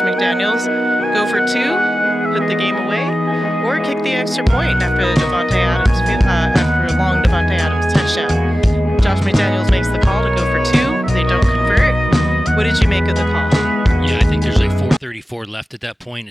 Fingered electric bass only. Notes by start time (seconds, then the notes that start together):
4.47 B1
5.50 B1
5.86 A#1
6.21 B1
6.55 D#2
6.90 D#2
7.25 E2
8.30 E2
8.64 D#2
8.99 F#2
9.35 G#2
9.69 A#1
10.03 B1
11.08 B1
11.43 A#1
11.77 B1
12.12 D#2
12.47 D#2
12.81 E2
13.86 E2
14.21 D#2
14.56 F#2
14.91 muted fingered electric bass stroke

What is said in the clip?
McDaniels. Go for two, put the game away, or kick the extra point after the Davante Adams uh, after a long Davante Adams touchdown. Josh McDaniels makes the call to go for two. They don't convert. What did you make of the call? Yeah, I think there's like 434 left at that point.